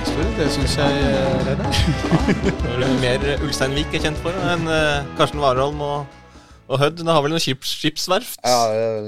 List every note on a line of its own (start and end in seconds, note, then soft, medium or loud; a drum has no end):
0.00 0.19 G#4 medium
0.00 0.21 B4 medium
0.00 1.77 E5 medium
0.00 0.22 G#5 medium
0.00 1.77 E6 medium
0.06 0.21 G#1 medium
0.06 1.41 A3 medium
0.06 0.18 B3 medium
0.06 1.37 C#4 medium
0.06 0.18 E4 medium
0.06 1.37 E4 medium
0.06 0.18 F#4 medium
0.06 1.41 A4 loud
0.06 snare loud
0.06 ride bell medium
0.06 tambourine medium
0.22 0.56 A1 loud
0.22 0.81 A2 medium
0.22 1.78 C#5 medium
0.22 1.78 A5 medium
0.22 kick loud
0.22 ride bell medium
0.22 tambourine medium
0.46 0.57 C#4 medium
0.46 0.57 E4 medium
0.46 0.57 A4 medium
0.46 snare loud
0.46 ride bell medium
0.46 tambourine medium
0.61 0.96 E2 medium
0.61 kick medium
0.61 clap medium
0.61 ride bell medium
0.61 tambourine medium
0.85 0.96 C#4 medium
0.85 0.96 E4 medium
0.85 0.96 G#4 loud
0.85 snare loud
0.85 ride bell medium
0.85 tambourine medium
1.02 1.26 B1 medium
1.02 kick loud
1.02 snare medium
1.02 tambourine medium
1.12 snare medium
1.25 1.39 A1 medium
1.25 1.36 C#4 medium
1.25 1.36 E4 medium
1.25 1.36 F#4 medium
1.25 clap loud
1.25 tambourine medium
1.32 high tom medium
1.40 1.74 C#2 loud
1.40 clap loud
1.40 mid tom medium
1.40 tambourine loud
1.64 1.75 C#4 medium
1.64 1.75 E4 medium
1.64 1.75 G#4 loud
1.64 floor tom loud
1.64 tambourine medium
1.72 floor tom medium
1.80 2.13 C2 loud
1.80 2.39 C3 medium
1.80 2.40 G3 medium
1.80 3.35 C4 medium
1.80 2.55 C4 medium
1.80 2.55 E4 medium
1.80 2.40 G4 loud
1.80 3.35 E5 medium
1.80 3.35 G5 medium
1.80 3.35 E6 medium
1.80 kick loud
1.80 crash loud
1.80 tambourine medium
2.03 2.14 C4 medium
2.03 2.14 E4 medium
2.03 2.14 G4 medium
2.03 snare loud
2.03 ride bell medium
2.03 tambourine medium
2.20 2.53 D2 loud
2.20 kick medium
2.20 clap medium
2.20 ride bell medium
2.20 tambourine medium
2.42 2.51 B3 medium
2.42 2.48 C4 medium
2.42 2.48 E4 medium
2.42 2.48 G4 medium
2.42 2.51 B4 loud
2.42 kick medium
2.42 snare loud
2.42 ride bell medium
2.42 tambourine medium
2.51 2.63 C4 medium
2.51 2.63 E4 medium
2.51 2.64 G4 medium
2.58 2.92 E2 loud
2.58 2.81 C4 loud
2.58 2.83 E4 medium
2.58 2.82 G4 medium
2.58 2.81 C5 loud
2.58 kick loud
2.58 ride bell medium
2.58 tambourine medium
2.82 3.21 B3 loud
2.82 2.93 C4 medium
2.82 2.93 E4 medium
2.82 3.34 E4 medium
2.82 2.93 G4 medium
2.82 3.34 G4 medium
2.82 3.21 B4 loud
2.82 snare loud
2.82 clap loud
2.82 ride bell medium
2.82 tambourine medium
2.98 3.18 B1 loud
2.98 clap loud
2.98 ride bell medium
2.98 tambourine loud
3.21 3.35 C#2 loud
3.21 3.36 B3 medium
3.21 3.32 C4 medium
3.21 3.33 E4 medium
3.21 3.33 G4 medium
3.21 3.36 B4 loud
3.21 kick loud
3.21 snare loud
3.21 ride bell medium
3.21 tambourine medium
3.37 3.70 D2 loud
3.37 3.96 D3 medium
3.37 4.00 C#4 loud
3.37 4.15 D4 medium
3.37 3.99 F#4 medium
3.37 4.15 A4 medium
3.37 3.99 A4 medium
3.37 4.00 C#5 loud
3.37 4.92 F#5 medium
3.37 kick loud
3.37 ride bell medium
3.37 tambourine medium
3.61 3.71 D4 medium
3.61 3.72 F#4 medium
3.61 3.72 A4 medium
3.61 snare loud
3.61 ride bell medium
3.61 tambourine medium
3.76 4.10 C#2 loud
3.76 kick loud
3.76 clap medium
3.76 ride bell medium
3.76 tambourine medium
4.00 4.78 A3 loud
4.00 4.05 D4 medium
4.00 4.74 D#4 medium
4.00 4.05 F#4 medium
4.00 4.74 F#4 medium
4.00 4.78 A4 loud
4.00 4.05 B4 medium
4.00 kick medium
4.00 snare loud
4.00 ride bell medium
4.00 tambourine medium
4.07 4.15 D4 medium
4.07 4.15 F#4 medium
4.07 4.15 A4 medium
4.15 4.49 B1 loud
4.15 4.74 B2 medium
4.15 6.49 B4 medium
4.15 4.93 A5 medium
4.15 4.94 D#6 medium
4.15 kick loud
4.15 ride bell medium
4.15 tambourine medium
4.38 4.49 A3 medium
4.38 4.50 B3 medium
4.38 4.50 D#4 medium
4.38 4.50 F#4 medium
4.38 4.49 B4 medium
4.38 snare loud
4.38 clap medium
4.38 ride bell medium
4.38 tambourine medium
4.54 4.74 A1 medium
4.54 clap loud
4.54 ride bell medium
4.54 tambourine loud
4.78 4.91 D#2 medium
4.78 4.89 A3 medium
4.78 4.89 B3 medium
4.78 4.89 D#4 medium
4.78 4.89 F#4 medium
4.78 4.89 B4 loud
4.78 kick loud
4.78 snare loud
4.78 ride bell medium
4.78 tambourine medium
4.93 5.27 E2 loud
4.93 5.52 E3 medium
4.93 5.53 G#3 medium
4.93 5.56 B3 medium
4.93 5.69 E4 medium
4.93 5.53 G#4 loud
4.93 8.06 E5 medium
4.93 6.50 G#5 medium
4.93 8.05 E6 medium
4.93 kick loud
4.93 ride bell medium
4.93 tambourine medium
5.16 5.28 B3 medium
5.16 5.28 E4 medium
5.16 5.28 G#4 loud
5.16 snare loud
5.16 ride bell medium
5.16 tambourine soft
5.33 5.67 D2 loud
5.33 kick loud
5.33 clap medium
5.33 ride bell medium
5.33 tambourine medium
5.56 5.62 B3 medium
5.56 5.72 B3 medium
5.56 5.62 E4 medium
5.56 5.62 G#4 medium
5.56 5.72 B4 medium
5.56 kick medium
5.56 snare loud
5.56 ride bell medium
5.56 tambourine medium
5.64 5.77 B3 medium
5.64 5.77 E4 medium
5.64 5.77 B4 medium
5.72 6.06 C#2 loud
5.72 6.31 C#4 loud
5.72 6.47 E4 medium
5.72 6.47 G#4 medium
5.72 6.31 C#5 loud
5.72 kick loud
5.72 ride bell medium
5.72 tambourine medium
5.95 6.07 B3 medium
5.95 6.07 E4 medium
5.95 6.07 G#4 medium
5.95 snare loud
5.95 clap loud
5.95 ride bell medium
5.95 tambourine medium
6.12 6.45 B1 loud
6.12 clap loud
6.12 ride bell medium
6.12 tambourine loud
6.34 6.45 B3 medium
6.34 6.50 B3 medium
6.34 6.46 E4 medium
6.34 6.50 B4 medium
6.34 6.46 B4 medium
6.34 kick loud
6.34 snare loud
6.34 ride bell medium
6.34 tambourine medium
6.50 6.84 A1 loud
6.50 7.09 A2 medium
6.50 7.68 A3 medium
6.50 7.65 C#4 medium
6.50 7.65 E4 medium
6.50 7.68 A4 loud
6.50 8.06 C#5 medium
6.50 8.06 A5 medium
6.50 kick loud
6.50 ride bell medium
6.50 tambourine medium
6.73 6.85 C#4 medium
6.73 6.85 E4 medium
6.73 6.85 A4 medium
6.73 snare loud
6.73 ride bell medium
6.73 tambourine medium
6.89 7.23 C#2 loud
6.89 kick medium
6.89 clap medium
6.89 ride bell medium
6.89 tambourine medium
7.13 7.18 C#4 medium
7.13 7.18 E4 medium
7.13 7.19 B4 loud
7.13 kick medium
7.13 snare loud
7.13 ride bell medium
7.13 tambourine medium
7.19 7.33 C#4 medium
7.19 7.33 E4 medium
7.19 7.33 A4 medium
7.28 7.63 E2 medium
7.28 kick loud
7.28 ride bell medium
7.28 tambourine medium
7.52 7.63 C#4 medium
7.52 7.63 E4 medium
7.52 7.64 A4 loud
7.52 snare loud
7.52 clap medium
7.52 ride bell medium
7.52 tambourine medium
7.68 7.88 A1 medium
7.68 snare medium
7.68 clap loud
7.68 tambourine loud
7.81 snare medium
7.91 8.03 C#4 medium
7.91 8.03 E4 medium
7.91 8.03 G#4 loud
7.91 snare loud
7.91 tambourine medium
8.00 snare medium